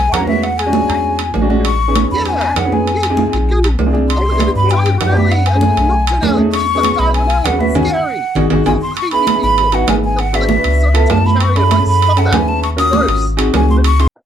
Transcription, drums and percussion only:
0.12 high conga, high timbale, low timbale
0.27 high conga
0.43 high conga, high timbale
0.58 high conga, high timbale
0.73 high conga, low timbale
0.88 high conga, high timbale
1.04 high conga
1.19 high conga, high timbale
1.34 high conga, low timbale
1.50 high conga
1.65 high timbale
1.81 high conga
1.95 high conga, high timbale, low timbale
2.11 high conga
2.26 high conga, high timbale
2.41 high conga, high timbale
2.56 high conga, high timbale, low timbale
2.72 high conga
2.87 high conga, high timbale
3.02 high conga, high timbale
3.17 high conga, low timbale
3.32 high conga, high timbale
3.47 high conga
3.63 high conga, high timbale
3.79 high conga, low timbale
3.95 high conga
4.10 high conga, high timbale
4.24 high conga
4.39 high conga, high timbale, low timbale
4.55 high conga
4.71 high conga, high timbale
4.86 high conga, high timbale
5.01 high conga, high timbale, low timbale
5.17 high conga
5.32 high timbale
5.46 high conga, high timbale
5.61 high conga, low timbale
5.77 high conga, high timbale
5.92 high conga
6.07 high conga, high timbale
6.22 high conga, low timbale
6.38 high conga
6.54 high timbale
6.69 high conga
6.83 high conga, high timbale, low timbale
7.00 high conga
7.14 high conga, high timbale
7.30 high conga, high timbale
7.45 high conga, high timbale, low timbale
7.60 high conga
7.75 low conga, high timbale
8.35 low conga, high timbale
8.50 low conga, high timbale
8.66 low conga, high timbale
8.96 high conga, high timbale
9.11 high conga, high timbale
9.27 high conga, high timbale, low timbale
9.42 high conga
9.57 high conga, high timbale
9.72 high conga, high timbale
9.87 high conga, high timbale, low timbale
10.03 high conga
10.19 high conga, high timbale
10.34 high conga, high timbale
10.49 high conga, low timbale
10.64 high timbale
10.80 high conga
10.95 high conga, high timbale
11.10 high conga, high timbale, low timbale
11.26 high conga
11.40 high conga, high timbale
11.56 high conga, high timbale
11.71 high conga, high timbale, low timbale
11.87 high conga
12.01 high conga, high timbale
12.17 high conga, high timbale
12.32 high conga, high timbale, low timbale
12.47 high conga
12.62 high conga, high timbale
12.78 high conga, high timbale
12.93 high conga, low timbale
13.08 high timbale
13.23 high conga
13.39 high conga, high timbale
13.54 high conga, high timbale, low timbale
13.69 high conga
13.83 high conga, high timbale
13.99 high conga, high timbale

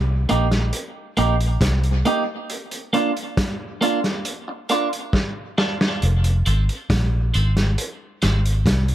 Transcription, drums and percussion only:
0.29 closed hi-hat
0.51 snare, closed hi-hat
0.73 closed hi-hat
1.17 closed hi-hat
1.41 closed hi-hat
1.61 kick, snare, closed hi-hat
1.83 closed hi-hat
2.05 closed hi-hat
2.50 closed hi-hat
2.71 closed hi-hat
2.94 closed hi-hat
3.17 closed hi-hat
3.37 kick, snare, closed hi-hat
3.82 closed hi-hat
4.04 snare, closed hi-hat
4.25 closed hi-hat
4.69 closed hi-hat
4.93 closed hi-hat
5.13 kick, snare
5.58 snare
5.81 snare
6.02 closed hi-hat
6.24 closed hi-hat
6.46 closed hi-hat
6.69 closed hi-hat
6.90 kick, snare, closed hi-hat
7.34 closed hi-hat
7.57 snare, closed hi-hat
7.78 closed hi-hat
8.22 snare, closed hi-hat
8.46 closed hi-hat
8.66 kick, snare, closed hi-hat
8.88 closed hi-hat

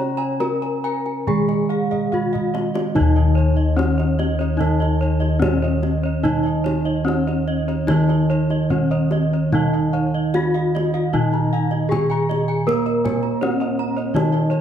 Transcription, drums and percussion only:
0.40 kendang high
0.63 kendang slap
0.85 kendang slap
1.06 kendang slap
1.28 kendang low
1.49 kendang slap
1.70 kendang slap
1.93 kendang low
2.13 kendang low
2.35 kendang low
2.55 kendang high
2.75 kendang high
2.96 kendang low
3.79 kendang high
4.00 kendang slap
4.19 kendang high
4.41 kendang slap
4.61 kendang low
4.82 kendang slap
5.22 kendang slap
5.42 kendang high, kendang low
5.83 kendang high
6.25 kendang low
6.66 kendang high
7.08 kendang high
7.29 kendang slap
7.69 kendang slap
7.88 kendang high, kendang low
8.10 kendang slap
8.50 kendang slap
8.70 kendang low
9.11 kendang high
9.53 kendang low
10.34 kendang high
10.55 kendang slap
10.76 kendang high
10.95 kendang slap
11.13 kendang low
11.33 kendang slap
11.73 kendang slap
11.92 kendang high, kendang low
12.31 kendang high
12.69 kendang low
12.87 kendang slap
13.06 kendang high, kendang low
13.24 kendang slap
13.43 kendang high
13.61 kendang slap
13.99 kendang slap
14.16 kendang high, kendang low
14.34 kendang slap

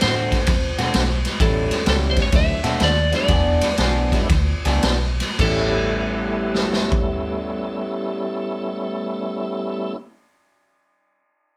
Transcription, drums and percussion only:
0.01 snare, ride
0.32 kick, snare, ride
0.46 kick, snare, ride
0.78 snare, ride
0.94 snare, ride
1.25 snare, ride
1.40 kick, snare, ride
1.71 snare, ride
1.86 snare, ride
2.17 kick, snare, ride
2.32 kick, snare, ride
2.64 snare, ride
2.80 snare, ride
3.12 snare, ride
3.28 kick, snare, ride
3.61 snare, ride
3.77 snare, ride
4.12 kick, snare, ride
4.29 kick, snare, ride
4.65 snare, ride
4.83 snare, ride
5.20 snare, ride
5.39 kick, crash
6.55 snare
6.73 snare
6.92 kick

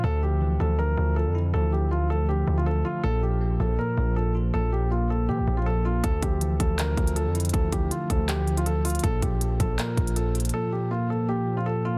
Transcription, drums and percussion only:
6.04 kick, closed hi-hat
6.22 kick, closed hi-hat
6.41 closed hi-hat
6.60 kick, closed hi-hat
6.79 clap, closed hi-hat
6.97 kick, closed hi-hat
7.07 closed hi-hat
7.16 closed hi-hat
7.35 closed hi-hat
7.40 closed hi-hat
7.45 closed hi-hat
7.49 closed hi-hat
7.54 kick, closed hi-hat
7.72 kick, closed hi-hat
7.91 closed hi-hat
8.10 kick, closed hi-hat
8.29 clap, closed hi-hat
8.47 closed hi-hat
8.57 closed hi-hat
8.66 closed hi-hat
8.85 closed hi-hat, open hi-hat
8.90 closed hi-hat
8.95 closed hi-hat
8.99 closed hi-hat
9.04 kick, closed hi-hat
9.22 kick, closed hi-hat
9.41 closed hi-hat
9.60 kick, closed hi-hat
9.79 clap, closed hi-hat
9.97 kick, closed hi-hat
10.07 closed hi-hat
10.16 closed hi-hat
10.35 closed hi-hat
10.40 closed hi-hat
10.45 closed hi-hat
10.49 closed hi-hat

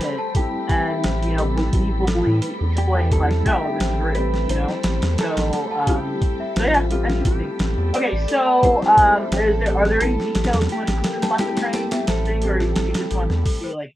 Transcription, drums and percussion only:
0.01 snare, closed hi-hat
0.35 kick, closed hi-hat
0.69 kick, closed hi-hat
1.04 snare, closed hi-hat
1.23 closed hi-hat
1.38 closed hi-hat
1.58 snare
1.73 kick, closed hi-hat
2.07 snare, closed hi-hat
2.42 closed hi-hat
2.77 closed hi-hat
3.11 kick, closed hi-hat
3.31 snare
3.46 kick, closed hi-hat
3.80 snare, closed hi-hat
4.15 closed hi-hat
4.34 snare
4.49 closed hi-hat
4.68 snare
4.83 snare, closed hi-hat
5.02 snare, closed hi-hat
5.18 snare, closed hi-hat
5.37 snare, closed hi-hat
5.53 snare, closed hi-hat
5.87 kick, closed hi-hat
6.22 kick, closed hi-hat
6.56 snare, closed hi-hat
6.74 closed hi-hat
6.91 closed hi-hat
7.10 snare
7.25 kick, closed hi-hat
7.59 snare, closed hi-hat
7.94 closed hi-hat
8.28 closed hi-hat
8.63 kick, closed hi-hat
8.82 snare
8.97 kick, closed hi-hat
9.32 snare, closed hi-hat
9.66 closed hi-hat
9.85 snare
10.01 closed hi-hat
10.20 snare
10.35 snare, closed hi-hat
10.44 snare, closed hi-hat
10.53 snare, closed hi-hat
10.61 snare, closed hi-hat
10.69 snare, closed hi-hat
10.87 snare, closed hi-hat
11.04 snare, closed hi-hat
11.22 snare, closed hi-hat
11.38 snare, closed hi-hat
11.57 snare, closed hi-hat
11.73 snare, closed hi-hat
11.91 snare, closed hi-hat
12.07 snare, closed hi-hat
12.25 closed hi-hat
12.42 closed hi-hat
12.60 snare
12.76 snare, closed hi-hat
12.94 snare, closed hi-hat
13.11 closed hi-hat
13.30 snare
13.46 kick, open hi-hat

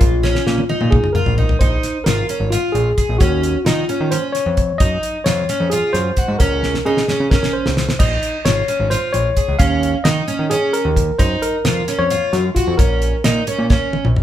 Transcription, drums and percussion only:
0.01 kick, closed hi-hat
0.24 snare
0.35 snare
0.47 snare
0.58 high tom
0.70 high tom
0.81 mid tom
0.92 kick, mid tom
1.04 mid tom
1.15 mid tom
1.26 floor tom
1.38 floor tom
1.49 floor tom
1.61 kick, closed hi-hat
1.83 snare, closed hi-hat
2.06 snare, closed hi-hat
2.29 closed hi-hat
2.52 snare, closed hi-hat
2.75 closed hi-hat
2.98 kick, closed hi-hat
3.21 kick, closed hi-hat
3.43 closed hi-hat
3.66 snare, closed hi-hat
3.89 closed hi-hat
4.12 closed hi-hat
4.35 snare, closed hi-hat
4.57 kick, closed hi-hat
4.80 kick, closed hi-hat
5.03 closed hi-hat
5.26 snare, closed hi-hat
5.49 snare, closed hi-hat
5.71 closed hi-hat
5.95 snare, closed hi-hat
6.17 kick, closed hi-hat
6.40 kick, closed hi-hat
6.63 snare
6.74 snare
6.97 snare
7.08 snare
7.31 kick, snare
7.43 snare
7.66 snare
7.77 snare
7.89 snare
8.00 kick, closed hi-hat, crash
8.23 closed hi-hat
8.46 snare, closed hi-hat
8.68 closed hi-hat
8.92 snare, closed hi-hat
9.14 closed hi-hat
9.37 kick, closed hi-hat
9.60 kick, closed hi-hat
9.83 closed hi-hat
10.05 snare, closed hi-hat
10.28 closed hi-hat
10.51 closed hi-hat
10.74 closed hi-hat
10.96 kick, closed hi-hat
11.19 kick, closed hi-hat
11.43 closed hi-hat
11.65 snare, closed hi-hat
11.88 snare, closed hi-hat
12.10 closed hi-hat
12.33 snare, closed hi-hat
12.56 kick, closed hi-hat
12.79 kick, closed hi-hat
13.02 closed hi-hat
13.24 snare, closed hi-hat
13.47 closed hi-hat
13.70 kick, snare
13.93 high tom
14.05 mid tom
14.16 mid tom

